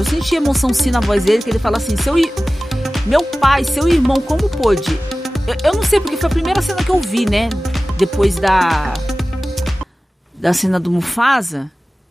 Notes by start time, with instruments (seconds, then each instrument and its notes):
Already playing: sub bass C2, ambient pad C5
0.07 synth arpeggio sound D4, kick, snare, clap, tambourine, shaker
0.21 kick, low woodblock
0.31 closed hi-hat, tambourine, low woodblock
0.45 sub bass C2, synth arpeggio sound A#3, shaker
0.55 kick, tambourine, shaker
0.69 synth arpeggio sound G4, closed hi-hat
0.79 sub bass C2, synth arpeggio sound D4, closed hi-hat, tambourine
0.93 snare, shaker
1.03 synth arpeggio sound C4, kick, snare, clap, tambourine, shaker
1.17 sub bass G1, synth arpeggio sound C4, snare, high woodblock
1.27 synth arpeggio sound D4, closed hi-hat, tambourine
1.41 closed hi-hat, shaker
1.51 sub bass C2, synth arpeggio sound C4, kick, mid tom, tambourine, shaker
1.65 synth arpeggio sound C4
1.75 synth arpeggio sound D4, closed hi-hat, tambourine
1.89 sub bass C2, shaker
1.99 kick, snare, clap, tambourine, shaker
2.13 synth arpeggio sound D4, low woodblock
2.23 closed hi-hat, tambourine, high woodblock, low woodblock
2.37 sub bass C2, synth arpeggio sound G4, shaker
2.47 synth arpeggio sound D4, kick, tambourine, shaker
2.61 closed hi-hat, low woodblock
2.71 sub bass G1, synth arpeggio sound C4, closed hi-hat, mid tom, tambourine
2.85 synth arpeggio sound C4, snare, shaker
2.95 synth arpeggio sound D4, kick, snare, clap, tambourine, shaker
3.09 sub bass G1, snare
3.19 closed hi-hat, tambourine
3.33 synth arpeggio sound D4, closed hi-hat, shaker
3.43 sub bass C2, kick, mid tom, tambourine, shaker
3.57 synth arpeggio sound G4, high woodblock
3.67 synth arpeggio sound D4, closed hi-hat, tambourine
3.81 sub bass C2, closed hi-hat, shaker
3.91 synth arpeggio sound C4, kick, snare, clap, tambourine, shaker
4.05 synth arpeggio sound C4, kick, low woodblock
4.15 synth arpeggio sound D4, closed hi-hat, tambourine, low woodblock
4.29 sub bass C2, shaker
4.39 kick, tambourine, shaker
4.53 synth arpeggio sound D4, closed hi-hat
4.63 sub bass G1, closed hi-hat, tambourine
4.77 synth arpeggio sound G4, snare, shaker
4.87 synth arpeggio sound D4, kick, snare, clap, tambourine, high woodblock, shaker
5.01 sub bass G1, snare
5.11 synth arpeggio sound C4, closed hi-hat, tambourine
5.25 synth arpeggio sound C4, closed hi-hat, shaker
5.35 sub bass C2, synth arpeggio sound D4, kick, mid tom, tambourine, shaker
5.59 closed hi-hat, tambourine
5.73 sub bass C2, synth arpeggio sound D4, shaker
5.83 kick, snare, clap, tambourine, shaker
5.97 synth arpeggio sound G4, low woodblock
6.07 synth arpeggio sound D4, closed hi-hat, tambourine, low woodblock
6.21 sub bass C2, high woodblock, shaker
6.31 synth arpeggio sound C4, kick, tambourine, shaker
6.45 synth arpeggio sound C4, closed hi-hat, low woodblock
6.55 sub bass G1, synth arpeggio sound D4, closed hi-hat, mid tom, tambourine
6.69 snare, shaker
6.79 kick, snare, clap, tambourine, shaker
6.93 sub bass G1, synth arpeggio sound D4, snare
7.03 closed hi-hat, tambourine
7.17 synth arpeggio sound G4, closed hi-hat, shaker
7.27 sub bass C2, synth arpeggio sound D4, kick, mid tom, tambourine, shaker
7.51 synth arpeggio sound C4, closed hi-hat, tambourine, high woodblock
7.65 sub bass C2, synth arpeggio sound C4, closed hi-hat, shaker
7.75 synth arpeggio sound D4, kick, snare, clap, tambourine, shaker
7.89 kick, low woodblock
7.99 closed hi-hat, tambourine, low woodblock
8.13 sub bass C2, synth arpeggio sound D4, shaker
8.23 kick, tambourine, shaker
8.37 synth arpeggio sound G4, closed hi-hat
8.47 sub bass G1, closed hi-hat, tambourine, low woodblock
8.61 synth arpeggio sound C4, snare, shaker
8.71 kick, snare, clap, tambourine, shaker
8.85 sub bass G1, synth arpeggio sound A#3, snare, high woodblock
8.95 closed hi-hat, tambourine
9.09 synth arpeggio sound C4, closed hi-hat, shaker
9.19 sub bass C2, synth arpeggio sound C4, kick, mid tom, tambourine, shaker
9.33 synth arpeggio sound C4
9.43 synth arpeggio sound D4, closed hi-hat, tambourine
9.57 sub bass C2, shaker
9.67 kick, snare, clap, tambourine, shaker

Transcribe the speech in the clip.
Eu senti emoção sim na voz dele, que ele fala assim, seu meu pai, seu irmão, como pôde? Eu, eu não sei, porque foi a primeira cena que eu vi, né? Depois da. Da cena do Mufasa